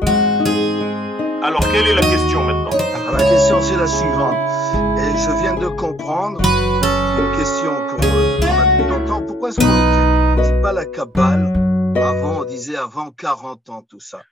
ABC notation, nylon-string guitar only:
X:1
M:4/4
L:1/8
Q:1/4=76
K:C#m
V:1 name="Nylon-string guitar"
G, D G, D G, D G, D | C, E G E G E G E | [K:F#m] F,2 [CFA]2 C,2 [CFA]2 | B,2 [FB^d]2 F,2 [FBd]2 |]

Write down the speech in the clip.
Alors, quelle est la question maintenant? Alors, la question, c'est la suivante. Et je viens de comprendre, c'est une question qu'on euh, a depuis longtemps. Pourquoi est-ce qu'on n'étudie pas la Kabbale avant, on disait avant 40 ans, tout ça?